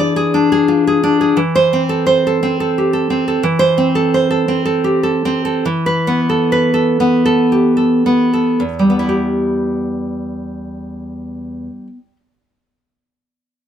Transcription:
Already playing: E3 D4 G#4
0.00 D5
0.16 G#4
0.34 D4
0.52 G#4
0.68 F4
0.87 G#4
1.03 D4
1.21 G#4
1.37 E3
1.55 C5
1.73 C4
1.89 A4
2.07 C5
2.27 A4
2.43 C4
2.60 A4
2.78 G4
2.93 A4
3.10 C4
3.28 A4
3.43 E3
3.59 C5
3.78 C4
3.95 A4
4.14 C5
4.31 A4
4.48 C4
4.66 A4
4.84 G4
5.03 A4
5.25 C4
5.45 A4
5.65 E3
5.86 B4
6.07 B3
6.30 A4
6.52 B4
6.74 A4
7.00 B3
7.26 A4
7.52 G4
7.77 A4
8.06 B3
8.33 A4
8.60 E2
8.79 G3
8.90 B3
8.99 E4
9.09 G4

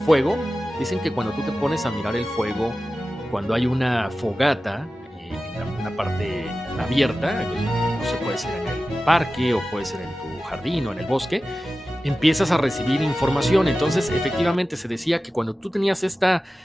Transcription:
Already playing: E2 G#4 B4 C#5
0.08 A#3 A#5
0.29 B3 B4 B5
0.40 G#3 G#5
0.73 F#2 A#3 F#4 A#4 D#5 A#5
0.96 G#3 G#5
1.18 E2 F#3 A#4 C#5 F#5
1.29 G#3 G#5
1.62 A#3 C#5 A#5
1.85 B3 B5
2.07 C#4 G#4 A#4 C#5 C#6
2.51 D#2 F#3 F#4 B4 F#5
2.63 G#3 G#5
2.95 F#3 F#4 A#4 F#5
3.18 B2 B4
3.41 E2 C#3 E4 G#4 C#5
3.53 B2 B4
3.87 F#2 A#2 C#4 F#4 A#4
4.33 D#4
4.58 C#4
4.82 E4
5.07 F#4
5.30 D#2 D#4 B4 D#5
5.53 E1 E2 E4 C#5 E5
5.66 F#2 F#4 D#5 F#5
5.77 G#1 G#2 G#4 E5 G#5
5.99 F#1 F#2 F#4 D#5 F#5
6.22 D#2 D#4 B4 D#5
6.44 F#1 F#2 F#4 D#5 F#5
6.67 F#1 F#2 F#4 C#5 F#5
6.78 D#2 D#4 B4 D#5
7.11 E1 E2 E4 C#5 E5
7.22 F#1 F#2 F#4 D#5 F#5
7.55 G#1 G#2 G#4 E5 G#5
7.66 A#1 A#2 A#4 F#5 A#5
7.99 B1 B2 D#4 B4 D#5
8.21 B1 B2 E4 C#5 E5
8.33 F#4 D#5 F#5
8.43 B1 B2 G#4 E5 G#5
8.66 B1 B2 F#4 D#5 F#5
8.88 E1 E2 E4 C#5 E5
9.10 E1 E2 G#4 E5 G#5
9.34 F#1 F#2 B4 G#5 B5
9.57 F#1 F#2
9.80 F#1 F#2 A#4 F#5 A#5
10.03 F#1 F#2
10.26 F#1 F#2
10.39 G#4 E5 G#5
10.50 F#1 F#2 F#4 D#5 F#5
10.62 E4 C#5 E5
10.72 B1 B2 D#4 B4 D#5
10.96 B1 B2 E4 C#5 E5
11.07 F#4 D#5 F#5
11.19 B1 B2 G#4 E5 G#5
11.42 B1 B2 F#4 D#5 F#5
11.64 B1 B2 D#4 B4 D#5
11.86 B1 B2 F#4 D#5 F#5
12.08 A#1 A#2 F#4 C#5 F#5
12.21 D#4 B4 D#5
12.32 A#1 A#2
12.53 A#1 A#2 E4 C#5 E5
12.64 F#4 D#5 F#5
12.76 A#1 A#2
12.98 A#1 A#2 G#4 E5 G#5
13.08 A#4 F#5 A#5
13.20 A#1 A#2
13.41 B1 B2 D#4 B4 D#5
13.64 B1 B2 E4 C#5 E5
13.75 F#4 D#5 F#5
13.85 E1 E2 G#4 E5 G#5
14.08 E1 E2 F#4 D#5 F#5
14.31 F#1 F#2 E4 C#5 E5

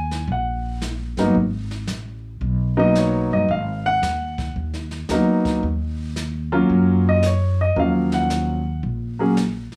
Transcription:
Already playing: D#2 G#5
0.11 snare
0.27 A#1, brush sweep, kick
0.32 F#5
0.82 snare, hi-hat pedal
1.17 G1 F#3 A#3 B3 D#4, snare
1.34 G#1, brush sweep, kick
1.71 snare
1.87 A1, snare, hi-hat pedal
2.41 B1, brush sweep, kick
2.77 F#3 A#3 B3 D#4 D#5
2.95 C#5, snare, hi-hat pedal
3.31 G1 D#5
3.48 G#1 F5, brush sweep, kick
3.86 F#5
4.02 D#2, snare, hi-hat pedal
4.38 kick, snare
4.56 D#2, brush sweep, kick
4.74 snare
4.91 snare
5.09 D2 F#3 A#3 B3 D#4, snare, hi-hat pedal
5.45 kick, snare
5.63 D#2, brush sweep, kick
6.16 snare, hi-hat pedal
6.52 F#3 A#3 C#4 F4
6.69 F#2, brush sweep, kick
7.09 D#5
7.22 C#5, snare, hi-hat pedal
7.61 D#5
7.76 D#2 F3 F#3 A#3 C#4 F5, brush sweep, kick
8.12 F#5, snare
8.30 snare, hi-hat pedal
8.83 A#1, brush sweep, kick
9.19 F#3 A#3 C#4 G#4
9.37 snare, hi-hat pedal
9.72 muted upright bass stroke, snare

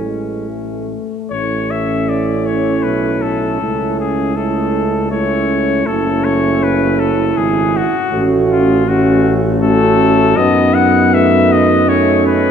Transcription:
Already playing: A1 E3 C#4 A4
0.06 G#3
0.48 A3
1.31 A1 A3 C#4 E4 C#5
1.71 E5
2.09 D5
2.46 C#5
2.83 B1 B4
3.22 A4
3.60 C#2 A3 C#4 E4
4.00 G#4
4.36 A3 C#4 E4 A4
5.11 A3 C#4 E4 C#5
5.85 F#1 A3 C#4 E4 A4
6.25 C#5
6.63 B4
6.99 A4
7.37 G#1 G#4
7.77 F#4
8.12 A1 A3 C#4 F#4
8.51 F4
8.87 A3 C#4 F#4
9.62 A3 C#4 F#4 A4
10.37 F#2 B3 D#4 D#5
10.74 F#5
11.14 A3 E5
11.52 D#5
11.88 A3 C#4 C#5
12.27 B4

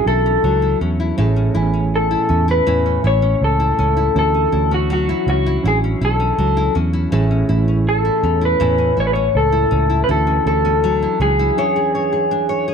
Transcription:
Already playing: E3 F#3 C#4 D4 E4 F#4 G#4
0.06 B1 E4 A4
0.26 C#4
0.44 C#2 F#3
0.62 E4
0.81 E2 C#4
1.00 E4
1.17 A1 A2 E3 A3 C#4 E4 G#4
1.36 C#4
1.54 A1 E3 A3 B3 E4 G#5
1.63 C#4
1.73 C#4
1.96 A4
2.11 E4
2.29 E2 C#4
2.48 E4 B4
2.66 E2 A2 E3 A3 C#4 E4 G#5
2.86 C#4
3.04 A1 E4 C#5
3.22 C#4
3.42 C#2 A4
3.60 E4
3.79 C#2 C#4
3.97 E4
4.14 D2 E3 C#4 D4 E4 F#4
4.19 A4
4.35 C#4
4.51 D2 E3 C#4 D4 E4 F#4
4.71 C#4 F#4
4.90 F#3 F#4
5.09 E4
5.27 C#2 C#4 F#4
5.46 E4
5.62 A1 E3 C#4 D4 E4 F#4
5.68 G#4
5.84 C#4
6.01 B1 E4 A4
6.20 C#4
6.38 C#2 F#3
6.57 E4
6.75 E2 C#4
6.93 E4
7.11 A1 A2 E3 A3 C#4 E4 G#4
7.31 C#4
7.48 A1 E3 A3 C#4 E4
7.68 C#4
7.89 A4
8.05 E4
8.24 E2 C#4
8.41 E4 B4
8.60 E2 A2 E3 A3 C#4 E4 G#5
8.78 C#4
8.97 A1 E4 C#5
9.07 B4
9.13 C#4 C#5
9.35 C#2 A4
9.52 E4
9.71 C#2 C#4
9.90 E4
10.04 E3 B4
10.08 D2 C#4 D4 E4 F#4 A4
10.27 C#4
10.44 D2 E3 C#4 D4 E4 F#4 A4
10.65 C#4
10.84 F#3
11.02 E4
11.20 C#2 C#4 G#4
11.39 E4
11.55 E2 E3 F#3 C#4 D4 G#4 C#5
11.76 G#4
11.95 C#5
12.13 G#4
12.31 D4
12.49 C#5
12.68 G#4

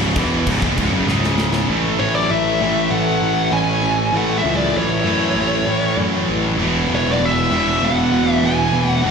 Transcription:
Already playing: C#1 C#2 G#2 C#3
0.16 E1 E2 B2 E3, kick, crash
0.47 C#1 C#2 G#2, kick, crash
0.61 F#1 F#2 C#3, kick
0.77 C#1 C#2 G#2, kick, crash
0.92 F#1 F#2 C#3
1.07 C#1 C#2 G#2 C#3, snare
1.24 snare
1.38 snare
1.53 snare
1.68 A1 A2 E3 A3
2.00 A1 E3 C#5
2.15 F#3 D5
2.30 A1 A3 E5
2.61 A1 A2 E3 A3
2.91 A1 A3 F#5
3.22 A1
3.52 A1 C#4 G#5
3.83 A1
4.12 A1 A2 E3 A3
4.17 A3 F#5
4.37 G#3 E5
4.44 C#2
4.55 F#3 D5
4.75 A1 E3 C#5
5.04 F#2 E3 A3
5.08 A2
5.34 A1
5.67 A2
5.97 F#2
6.29 A1
6.57 E1 E2 B2 E3
6.89 E1
6.95 E3 C#5
7.08 F#3 D5
7.20 E1 G#3
7.25 E5
7.49 E1 E2 B2 E3
7.82 E1 B3 F#5
8.12 E1
8.26 A3
8.32 E5
8.42 E1 B3
8.46 G#5
8.73 E1
8.87 A3 F#5
9.03 E1 E2 B2 B3 F#5
9.07 E3

